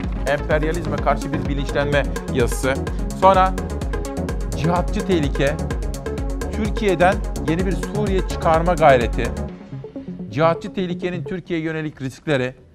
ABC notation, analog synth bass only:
X:1
M:4/4
L:1/16
Q:1/4=127
K:F#m
V:1 name="Analog synth bass" clef=bass
z A,,, z A,,, z2 A,,, A,,, z A,, z A,,, z2 A,,, A,,, | z E,, z E,, z2 E,, E,, z E,,, z E,, z2 E,, D,, | z E,, z E,, z2 E,, E,, z E,,, z E,, z2 E,, D,, | z D,, z D,, z2 D,, D,, z D,,, z D,, z2 D,, A,,, |
z D,, z D,, z2 D,, D,, z D,,, z D,, z2 D,, D,, | z16 |]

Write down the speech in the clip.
Emperyalizme karşı bir bilinçlenme yazısı. Sonra cihatçı tehlike, Türkiye'den yeni bir Suriye çıkarma gayreti, cihatçı tehlikenin Türkiye'ye yönelik riskleri,